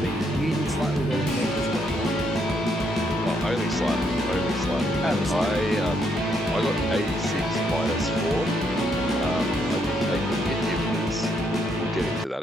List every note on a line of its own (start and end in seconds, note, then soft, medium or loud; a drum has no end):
0.04 0.17 G1 medium
0.04 0.19 G2 medium
0.04 0.19 D3 medium
0.04 0.19 G3 medium
0.04 1.11 B3 medium
0.04 1.10 D4 medium
0.04 kick medium
0.04 open hi-hat soft
0.20 0.33 G1 medium
0.20 0.34 G2 medium
0.20 0.34 D3 medium
0.20 snare loud
0.35 0.48 G1 loud
0.35 0.49 G2 medium
0.35 0.49 D3 medium
0.35 kick loud
0.35 open hi-hat medium
0.51 0.64 G1 medium
0.51 0.65 G2 medium
0.51 0.65 D3 medium
0.51 snare loud
0.65 0.91 D2 medium
0.65 0.80 G2 medium
0.65 0.81 D3 medium
0.65 0.81 G3 medium
0.65 kick loud
0.65 open hi-hat medium
0.82 0.95 G2 medium
0.82 0.95 D3 medium
0.82 snare loud
0.96 1.09 G1 medium
0.96 1.11 G2 medium
0.96 1.11 D3 medium
0.96 kick loud
0.96 open hi-hat medium
1.11 1.27 G1 medium
1.11 1.26 G2 medium
1.11 1.26 D3 medium
1.11 1.27 G3 medium
1.11 1.26 B3 medium
1.11 1.26 D4 medium
1.11 1.27 D5 medium
1.11 snare medium
1.27 1.40 A1 medium
1.27 1.43 A2 medium
1.27 1.43 E3 loud
1.27 1.42 A3 medium
1.27 1.42 C#4 medium
1.27 2.50 C#4 medium
1.27 2.50 E4 medium
1.27 1.42 C#5 medium
1.27 kick loud
1.27 crash loud
1.27 crash medium
1.43 1.56 A1 loud
1.43 1.57 A2 medium
1.43 1.57 E3 medium
1.43 1.58 A3 loud
1.43 1.71 C#4 medium
1.43 1.73 C#5 medium
1.43 snare loud
1.57 1.70 A1 loud
1.57 1.73 A2 loud
1.57 1.73 E3 loud
1.57 1.72 A3 loud
1.57 kick loud
1.57 crash medium
1.72 1.86 A1 medium
1.72 1.88 A2 medium
1.72 1.88 E3 medium
1.72 1.88 A3 medium
1.72 1.87 B3 medium
1.72 1.88 B4 medium
1.72 snare loud
1.87 2.01 E1 medium
1.87 2.03 A2 loud
1.87 2.03 E3 loud
1.87 2.02 A3 medium
1.87 2.02 A3 loud
1.87 2.02 A4 medium
1.87 kick loud
1.87 crash medium
2.03 2.17 A1 loud
2.03 2.17 A2 medium
2.03 2.18 E3 medium
2.03 2.18 A3 loud
2.03 2.33 C#4 medium
2.03 2.33 C#5 loud
2.03 snare loud
2.18 2.32 A1 medium
2.18 2.33 A2 loud
2.18 2.33 E3 loud
2.18 2.32 A3 loud
2.18 kick loud
2.18 crash medium
2.33 2.47 G1 medium
2.33 2.48 A2 medium
2.33 2.49 E3 medium
2.33 2.49 A3 loud
2.33 3.23 E4 medium
2.33 3.23 E5 loud
2.33 snare loud
2.49 2.63 A1 medium
2.49 2.65 A2 medium
2.49 2.64 E3 loud
2.49 2.64 A3 loud
2.49 3.72 C#4 medium
2.49 3.72 E4 loud
2.49 kick loud
2.49 crash medium
2.65 2.78 A1 medium
2.65 2.79 A2 medium
2.65 2.79 E3 medium
2.65 2.80 A3 medium
2.65 snare loud
2.80 2.93 A1 loud
2.80 2.95 A2 loud
2.80 2.95 E3 loud
2.80 2.95 A3 loud
2.80 kick loud
2.80 crash medium
2.96 3.09 E1 medium
2.96 3.09 A2 medium
2.96 3.10 E3 medium
2.96 3.10 A3 medium
2.96 snare loud
3.10 3.24 A1 loud
3.10 3.26 A2 loud
3.10 3.25 E3 loud
3.10 3.25 A3 loud
3.10 kick loud
3.10 crash medium
3.26 3.39 A1 medium
3.26 3.40 A2 medium
3.26 3.40 E3 medium
3.26 3.41 A3 loud
3.26 snare loud
3.41 3.54 A1 medium
3.41 3.57 A2 loud
3.41 3.57 E3 loud
3.41 3.56 A3 loud
3.41 kick loud
3.41 crash medium
3.57 3.70 A1 medium
3.57 3.72 A2 medium
3.57 3.72 E3 medium
3.57 3.71 A3 loud
3.57 snare loud
3.72 3.85 B1 medium
3.72 3.87 B2 medium
3.72 3.86 F#3 medium
3.72 3.87 B3 loud
3.72 4.80 D4 medium
3.72 3.87 F#4 medium
3.72 3.88 F#5 loud
3.72 kick medium
3.72 crash medium
3.86 4.00 B1 medium
3.86 4.01 B2 medium
3.86 4.01 F#3 loud
3.86 4.02 B3 loud
3.86 4.03 D4 medium
3.86 snare loud
3.91 4.04 D5 loud
4.02 4.15 B1 loud
4.02 4.18 B2 loud
4.02 4.17 F#3 loud
4.02 4.17 B3 loud
4.02 4.32 D4 medium
4.02 4.34 D5 loud
4.02 kick loud
4.02 crash medium
4.17 4.30 B1 medium
4.17 4.32 B2 medium
4.17 4.33 F#3 medium
4.17 4.33 B3 medium
4.17 snare loud
4.33 4.46 F#1 medium
4.33 4.49 B2 loud
4.33 4.49 F#3 loud
4.33 4.48 B3 loud
4.33 4.48 C#4 medium
4.33 4.50 C#5 loud
4.33 kick loud
4.33 crash medium
4.48 4.61 B1 loud
4.48 4.63 B2 medium
4.48 4.63 F#3 medium
4.48 4.64 B3 loud
4.48 4.78 B3 medium
4.48 4.80 B4 medium
4.48 snare loud
4.63 4.77 B1 medium
4.63 4.79 B2 loud
4.63 4.79 F#3 loud
4.63 4.79 B3 loud
4.63 kick loud
4.63 crash medium
4.79 4.92 G1 loud
4.79 4.95 G2 medium
4.79 4.94 D3 loud
4.79 4.93 G3 loud
4.79 6.02 B3 loud
4.79 5.08 C#4 medium
4.79 6.02 D4 loud
4.79 5.11 C#5 medium
4.79 snare loud
4.94 5.07 G1 medium
4.94 5.09 G2 loud
4.94 5.10 D3 medium
4.94 5.11 G3 loud
4.94 kick loud
4.94 crash medium
5.09 5.22 G1 loud
5.09 5.26 G2 medium
5.09 5.25 D3 medium
5.09 5.25 G3 loud
5.09 5.25 B3 medium
5.09 5.27 B4 medium
5.09 snare loud
5.24 5.38 G1 loud
5.24 5.39 G2 loud
5.24 5.39 D3 loud
5.24 5.40 G3 loud
5.24 5.99 D4 medium
5.24 6.03 D5 medium
5.24 kick loud
5.24 crash medium
5.40 5.53 D2 medium
5.40 5.56 G2 medium
5.40 5.55 D3 medium
5.40 5.55 G3 medium
5.40 snare loud
5.55 5.68 G1 medium
5.55 5.70 G2 loud
5.55 5.71 D3 loud
5.55 5.71 G3 loud
5.55 kick loud
5.55 crash medium
5.71 5.85 G1 loud
5.71 5.87 G2 medium
5.71 5.86 D3 loud
5.71 5.86 G3 loud
5.71 snare loud
5.86 5.99 G1 medium
5.86 6.02 G2 medium
5.86 6.02 D3 loud
5.86 6.03 G3 loud
5.86 kick loud
5.86 crash medium
6.01 6.14 G#1 medium
6.01 6.17 G2 medium
6.01 6.17 D3 medium
6.01 6.17 G3 loud
6.01 6.17 F#4 medium
6.01 6.17 F#5 loud
6.01 snare loud
6.17 6.30 A1 medium
6.17 6.34 A2 medium
6.17 6.33 E3 loud
6.17 6.33 A3 loud
6.17 7.40 C#4 medium
6.17 6.31 E4 medium
6.17 7.40 E4 loud
6.17 6.30 E5 loud
6.17 kick loud
6.17 crash medium
6.32 6.45 A1 medium
6.32 6.48 A2 medium
6.32 6.48 E3 medium
6.32 6.49 A3 medium
6.32 6.61 E4 medium
6.32 6.60 E5 loud
6.32 snare loud
6.47 6.60 A1 loud
6.47 6.64 A2 loud
6.47 6.64 E3 loud
6.47 6.63 A3 loud
6.47 kick loud
6.47 crash medium
6.62 6.75 A1 medium
6.62 6.76 A2 medium
6.62 6.77 E3 medium
6.62 6.77 A3 medium
6.62 6.78 D4 medium
6.62 6.79 D5 medium
6.62 snare loud
6.77 6.91 E1 loud
6.77 6.94 A2 loud
6.77 6.93 E3 loud
6.77 6.92 A3 loud
6.77 6.93 C#4 medium
6.77 6.93 C#5 medium
6.77 kick loud
6.77 crash medium
6.92 7.06 A1 loud
6.92 7.08 A2 medium
6.92 7.09 E3 medium
6.92 7.10 A3 medium
6.92 snare loud
7.08 7.21 A1 medium
7.08 7.25 A2 loud
7.08 7.24 E3 loud
7.08 7.24 A3 loud
7.08 kick loud
7.08 crash medium
7.24 7.37 G1 medium
7.24 7.39 A2 medium
7.24 7.39 E3 medium
7.24 7.40 A3 loud
7.24 7.39 F#4 medium
7.24 7.40 F#5 loud
7.24 snare loud
7.38 7.52 A1 medium
7.38 7.55 A2 medium
7.38 7.54 E3 medium
7.38 7.54 A3 loud
7.38 8.62 C#4 loud
7.38 7.55 E4 medium
7.38 7.54 E5 loud
7.38 kick loud
7.38 crash medium
7.43 8.63 E4 medium
7.54 7.67 A1 medium
7.54 7.69 A2 medium
7.54 7.70 E3 medium
7.54 7.70 A3 medium
7.54 7.84 E4 medium
7.54 7.83 E5 loud
7.54 snare loud
7.69 7.83 A1 loud
7.69 7.85 A2 loud
7.69 7.85 E3 loud
7.69 7.84 A3 loud
7.69 kick loud
7.69 crash medium
7.85 7.98 E1 medium
7.85 7.99 A2 medium
7.85 8.00 E3 medium
7.85 8.00 A3 medium
7.85 8.01 D4 medium
7.85 8.02 D5 medium
7.85 snare loud
8.00 8.13 A1 loud
8.00 8.16 A2 loud
8.00 8.15 E3 loud
8.00 8.15 A3 loud
8.00 8.16 C#4 medium
8.00 8.16 C#5 medium
8.00 kick loud
8.00 crash medium
8.16 8.29 A1 loud
8.16 8.30 A2 medium
8.16 8.31 E3 medium
8.16 8.31 A3 medium
8.16 snare loud
8.31 8.44 A1 medium
8.31 8.47 A2 loud
8.31 8.46 E3 loud
8.31 8.46 A3 loud
8.31 kick loud
8.31 crash medium
8.46 8.59 A1 medium
8.46 8.62 A2 medium
8.46 8.61 E3 medium
8.46 8.61 A3 loud
8.46 8.76 D4 medium
8.46 8.79 D5 loud
8.46 snare loud
8.61 8.74 B1 medium
8.61 8.77 B2 medium
8.61 8.76 F#3 medium
8.61 8.75 B3 loud
8.61 9.69 D4 medium
8.61 kick loud
8.61 crash medium
8.76 8.90 B1 loud
8.76 8.90 B2 medium
8.76 8.91 F#3 medium
8.76 8.92 B3 medium
8.76 9.07 C#4 medium
8.76 9.09 C#5 medium
8.76 snare loud
8.92 9.05 B1 loud
8.92 9.07 B2 loud
8.92 9.07 F#3 loud
8.92 9.06 B3 loud
8.92 kick loud
8.92 crash medium
9.07 9.20 B1 medium
9.07 9.22 B2 medium
9.07 9.23 F#3 medium
9.07 9.23 B3 medium
9.07 9.23 C#4 medium
9.07 9.23 C#5 medium
9.07 snare loud
9.23 9.36 F#1 loud
9.23 9.38 B2 loud
9.23 9.38 F#3 loud
9.23 9.37 B3 loud
9.23 9.67 D4 medium
9.23 9.67 D5 loud
9.23 kick loud
9.23 crash medium
9.37 9.50 B1 medium
9.37 9.52 B2 medium
9.37 9.52 F#3 medium
9.37 9.53 B3 loud
9.37 snare loud
9.53 9.67 B1 medium
9.53 9.68 B2 loud
9.53 9.68 F#3 loud
9.53 9.69 B3 loud
9.53 kick loud
9.53 crash medium
9.68 9.82 G1 loud
9.68 9.84 G2 loud
9.68 9.83 D3 loud
9.68 9.82 G3 loud
9.68 10.46 B3 loud
9.68 9.76 D4 medium
9.68 9.76 D5 medium
9.68 snare loud
9.72 10.47 D4 loud
9.84 9.97 G1 medium
9.84 9.99 G2 medium
9.84 9.99 D3 loud
9.84 10.00 G3 loud
9.84 10.14 C#4 medium
9.84 10.16 C#5 loud
9.84 kick loud
9.84 crash medium
9.99 10.12 G1 loud
9.99 10.15 G2 medium
9.99 10.15 D3 medium
9.99 10.14 G3 loud
9.99 snare loud
10.15 10.28 G1 loud
10.15 10.29 G2 loud
10.15 10.30 D3 loud
10.15 10.31 G3 loud
10.15 10.44 B3 medium
10.15 10.47 B4 medium
10.15 kick loud
10.15 crash medium
10.30 10.43 B1 medium
10.30 10.45 G2 medium
10.30 10.45 D3 medium
10.30 10.46 G3 medium
10.30 snare loud
10.46 10.59 A1 loud
10.46 10.61 A2 loud
10.46 10.60 E3 loud
10.46 10.89 A3 medium
10.46 10.59 A3 loud
10.46 11.08 C#4 loud
10.46 11.08 E4 loud
10.46 10.89 A4 medium
10.46 kick loud
10.46 crash medium
10.60 10.74 A1 loud
10.60 10.76 A2 medium
10.60 10.76 E3 loud
10.60 10.77 A3 medium
10.60 snare loud
10.76 10.89 A1 medium
10.76 10.92 A2 loud
10.76 10.91 E3 loud
10.76 10.91 A3 loud
10.76 kick loud
10.76 snare medium
10.92 11.05 A1 loud
10.92 11.07 A2 medium
10.92 11.07 E3 medium
10.92 11.07 A3 medium
10.92 snare medium
11.07 11.19 A1 medium
11.07 11.24 A2 medium
11.07 11.23 E3 medium
11.07 11.22 A3 medium
11.07 kick loud
11.07 crash soft
11.22 11.33 A1 medium
11.22 11.37 A2 medium
11.22 11.38 E3 medium
11.22 11.38 A3 medium
11.22 snare loud
11.38 11.49 A1 loud
11.38 11.53 A2 loud
11.38 11.53 E3 loud
11.38 11.52 A3 loud
11.38 kick loud
11.38 crash medium
11.53 11.65 A1 medium
11.53 11.68 A2 medium
11.53 11.69 E3 medium
11.53 11.69 A3 medium
11.53 snare loud
11.68 11.80 A1 medium
11.68 11.85 A2 medium
11.68 11.84 E3 loud
11.68 11.84 A3 loud
11.68 kick loud
11.68 snare medium
11.84 11.96 A1 medium
11.84 11.99 A2 medium
11.84 12.00 E3 medium
11.84 12.00 A3 loud
11.99 12.11 A1 medium
11.99 12.15 A2 loud
11.99 12.15 E3 medium
11.99 12.14 A3 loud
11.99 kick loud
11.99 snare medium
12.15 12.24 A1 medium
12.15 12.24 A2 medium
12.15 12.24 E3 medium
12.15 12.24 A3 medium
12.15 snare medium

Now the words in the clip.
But you did slightly better than me this game week. Oh, only slightly. Only slightly. Only slightly. I um I got 86 minus four. Um, I did take a hit. It was we'll, we'll get into that.